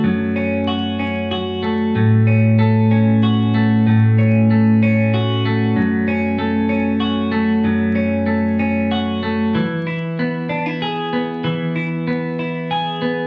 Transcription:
\new Staff \with { instrumentName = "Clean electric guitar" } { \time 6/8 \key a \major \tempo 4. = 63 fis,8 cis'8 fis'8 cis'8 fis'8 a8 | a,8 cis'8 a8 cis'8 fis'8 a8 | a,8 cis'8 a8 cis'8 fis'8 a8 | fis,8 cis'8 a8 cis'8 fis'8 a8 |
fis,8 cis'8 a8 cis'8 fis'8 a8 | e8 e'8 b8 d'16 e'16 gis'8 b8 | e8 e'8 b8 e'8 gis'8 b8 | }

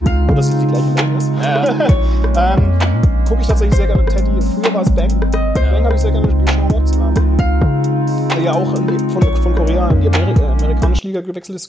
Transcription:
<<
  \new Staff \with { instrumentName = "Harp" } { \time 4/4 \key des \major \tempo 4 = 131 f''2. r4 | des''2. r4 | c''2.~ c''8 ees''8 | c''2. r4 |
f''2. r4 | des''2. r4 | }
  \new Staff \with { instrumentName = "Ambient pad" } { \time 4/4 \key des \major << { <des c' ees' f'>1 | <bes des'>1 | <ges c'>1 | <des ees' f'>1~ |
<des ees' f'>1 | <aes bes des'>1 | } \\ { aes1~ | aes1~ | aes1~ | aes1~ |
aes1 | r1 | } >> }
  \new Staff \with { instrumentName = "808-style bass" } { \clef bass \time 4/4 \key des \major des,8 des2.~ des8 | bes,,4. f,8. bes,16 bes,,4 bes,,8 | aes,,8 aes,,4~ aes,,16 r8. aes,,4. | des,4. des,4 des,4 des,8 |
des,8 des2.~ des8 | bes,,4. f,8. bes,16 bes,,4 bes,,8 | }
  \new DrumStaff \with { instrumentName = "Drums" } \drummode { \time 4/4 <hh bd>8 bd8 hh8 hho8 <hc hh>8 hh8 hh16 ss16 hh8 | <hh bd>8. ss16 hh8 bd8 <hc hh>8 <hh bd>8 hh8 <hh ss>8 | <hh bd>8 bd16 ss16 hh8 hho8 <hc hh>8 <hh bd>16 hh16 hh16 ss16 <hh ss>8 | <hh bd>8. ss16 hh8 bd8 <hc hh>8 <hh bd>8 hh8 <hh ss>8 |
<hh bd>8 bd8 hh8 hho8 <hc hh>8 hh8 hh16 ss16 hh8 | <hh bd>8. ss16 hh8 bd8 <hc hh>8 <hh bd>8 hh8 <hh ss>8 | }
>>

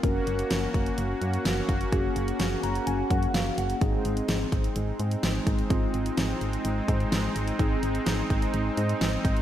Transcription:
<<
  \new Staff \with { instrumentName = "Tine electric piano" } { \time 4/4 \key aes \mixolydian \tempo 4 = 127 << { r1 | r4. bes''8 aes''8 ges''8 f''8 ges''8 | r1 | r1 |
r1 | } \\ { <des' ges' bes'>1 | <des' ges' aes'>1 | <c' ees' aes'>1 | <c' ees' f'>1 |
<c' ees' aes'>1 | } >> }
  \new Staff \with { instrumentName = "Analog synth pad" } { \time 4/4 \key aes \mixolydian <bes des' ges'>1~ | <bes des' ges'>1 | <aes c' ees'>1~ | <aes c' ees'>1~ |
<aes c' ees'>1 | }
  \new Staff \with { instrumentName = "FM bass" } { \clef bass \time 4/4 \key aes \mixolydian ges,,8 ges,,8 ges,,8 ges,,8 ges,,8 ges,8 ges,,8 ges,,8 | ges,,8 ges,,8 ges,,8 ges,,8 ges,,8 ges,8 ges,,8 ges,,8 | aes,,8 aes,,8 aes,,8 aes,,8 aes,,8 aes,8 aes,,8 aes,,8 | aes,,8 aes,,8 aes,,8 aes,,8 aes,,8 aes,8 aes,,8 aes,,8 |
aes,,8 aes,,8 aes,,8 aes,,8 aes,,8 aes,8 aes,,8 aes,,8 | }
  \new DrumStaff \with { instrumentName = "Drums" } \drummode { \time 4/4 <hh bd>8 hh16 hh16 <hh sn>8 <hh bd>16 hh16 hh8 hh16 hh16 <hh sn>8 <hh bd>16 hh16 | <hh bd>8 hh16 hh16 <hh sn>8 hh16 hh16 hh8 <hh bd>16 hh16 <hh sn>8 hh16 hh16 | <hh bd>8 hh16 hh16 <hh sn>8 <hh bd>16 hh16 hh8 hh16 hh16 <hh sn>8 <hh bd>16 hh16 | <hh bd>8 hh16 hh16 <hh sn>8 hh16 hh16 hh8 <hh bd>16 hh16 <hh sn>8 hh16 hh16 |
<hh bd>8 hh16 hh16 <hh sn>8 <hh bd>16 hh16 hh8 hh16 hh16 <hh sn>8 <hh bd>16 hh16 | }
>>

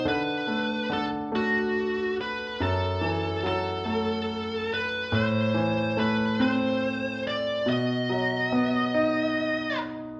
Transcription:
<<
  \new Staff \with { instrumentName = "Lead electric guitar" } { \time 6/8 \key a \dorian \tempo 4. = 47 b'4 a'8 fis'4 b'8 | a'4 a'4. b'8 | c''4 b'8 c''4 d''8 | dis''2~ dis''8 r8 | }
  \new Staff \with { instrumentName = "Grand piano" } { \clef bass \time 6/8 \key a \dorian d8 a8 d8 a4. | fis,8 e8 fis8 a4. | a,8 e8 a8 c'4. | b,8 fis8 b8 dis'4. | }
>>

